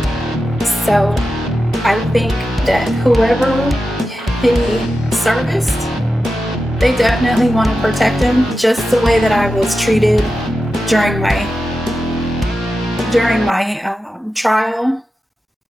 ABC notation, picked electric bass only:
X:1
M:4/4
L:1/8
Q:1/4=107
K:Ebphr
V:1 name="Picked electric bass" clef=bass
E,,, E,,, B,,, E,,, E,,, E,,, =A,,, E,,, | C,, F,,, E,,, G,,,2 A,,, z B,,, | E,,, E,,, B,,, E,,, E,,, E,,, =A,,, E,,, | C,, F,,, E,,, G,,,2 A,,, z B,,, |
E,,, E,,, B,,, E,,, E,,, E,,, =A,,, E,,, | =E,,,4 B,,,2 =B,,,2 |]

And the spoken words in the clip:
So I think that whoever he serviced, they definitely want to protect him just the way that I was treated during my during my um, trial